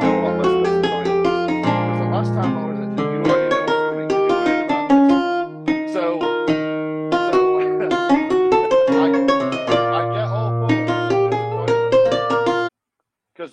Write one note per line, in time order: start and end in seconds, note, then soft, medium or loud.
0.01 1.63 F2 medium
0.01 1.60 G#3 soft
0.01 1.64 C4 soft
0.01 0.30 D#4 medium
0.26 0.54 F4 medium
0.44 0.64 F#4 medium
0.64 0.80 G4 medium
0.83 1.10 G#4 medium
1.05 1.34 G4 medium
1.25 1.44 F4 medium
1.48 1.62 D#4 medium
1.63 2.43 A#2 medium
1.63 3.23 F3 soft
1.63 3.25 G#3 soft
1.63 2.19 D4 medium
2.43 2.98 C3 medium
2.98 3.26 D3 medium
3.25 6.46 D#3 medium
3.25 4.46 D#4 soft
3.25 3.92 F4 soft
3.29 3.51 C5 medium
3.51 3.67 C#5 medium
3.68 3.87 A#4 medium
3.92 4.06 G#4 medium
4.10 4.36 G4 medium
4.29 4.59 F4 medium
4.46 4.67 D#4 medium
4.69 4.85 D4 medium
4.90 5.16 C#4 medium
5.09 5.39 F4 medium
5.68 6.46 D#4 medium
6.21 6.45 F4 soft
6.21 6.49 A#4 soft
6.48 9.67 D#3 medium
6.48 7.29 D#4 soft
6.48 7.12 D#5 soft
7.12 7.27 F4 medium
7.33 7.98 F#4 medium
7.91 8.07 F4 medium
8.09 8.30 D#4 medium
8.30 8.60 F#4 medium
8.52 8.70 A4 medium
8.71 8.86 C5 medium
8.87 9.40 C#3 medium
8.92 9.17 A#4 medium
9.13 9.28 C5 medium
9.28 9.48 C#5 medium
9.40 9.67 C3 medium
9.52 9.66 D#5 loud
9.67 12.69 A#2 medium
9.67 12.04 A#3 medium
9.67 10.69 F4 soft
9.71 10.22 D5 loud
10.69 10.98 D#4 medium
10.88 11.07 F4 medium
11.10 11.25 G4 medium
11.32 11.52 G#4 medium
11.52 11.67 A4 medium
11.68 11.87 A#4 medium
11.92 12.06 C5 medium
12.05 12.69 A#3 medium
12.12 12.36 D5 loud
12.30 12.58 A#4 medium
12.46 12.66 F4 medium